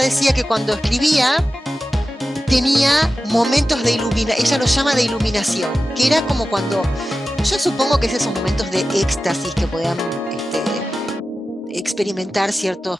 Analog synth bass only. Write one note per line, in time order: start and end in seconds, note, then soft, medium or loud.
0.02 0.22 C#3 medium
0.29 0.40 C#2 loud
0.57 0.71 C#3 medium
0.72 0.82 C#2 soft
0.84 0.95 C#2 medium
1.12 1.22 C#3 medium
1.39 1.49 C#2 medium
1.66 1.77 C#3 medium
1.81 1.91 C#2 soft
1.93 2.04 C#2 medium
2.21 2.41 C#3 medium
2.48 2.58 A#1 loud
2.75 2.90 A#2 medium
2.90 3.00 A#1 soft
3.02 3.13 A#1 medium
3.30 3.40 A#2 medium
3.57 3.67 A#1 medium
3.84 3.95 A#2 medium
4.00 4.09 A#1 soft
4.11 4.22 A#1 medium
4.39 4.59 A#2 medium
4.66 4.76 A#1 loud
4.94 5.08 A#2 medium
5.08 5.18 A#1 soft
5.21 5.31 A#1 medium
5.48 5.58 A#2 medium
5.75 5.85 A#1 medium
6.02 6.13 A#2 medium
6.17 6.27 A#1 soft
6.30 6.40 A#1 medium
6.57 6.77 A#2 medium
6.84 6.95 C#2 loud
7.11 7.26 C#3 medium
7.26 7.36 C#2 soft
7.39 7.49 C#2 medium
7.66 7.76 C#3 medium
7.93 8.04 C#2 medium
8.21 8.31 C#3 medium
8.36 8.45 C#2 soft
8.48 8.58 C#2 medium
8.75 8.95 C#3 medium
9.03 9.13 C#2 loud
9.30 9.44 C#3 medium
9.44 9.54 C#2 soft
9.57 9.67 C#2 medium
9.84 9.94 C#3 medium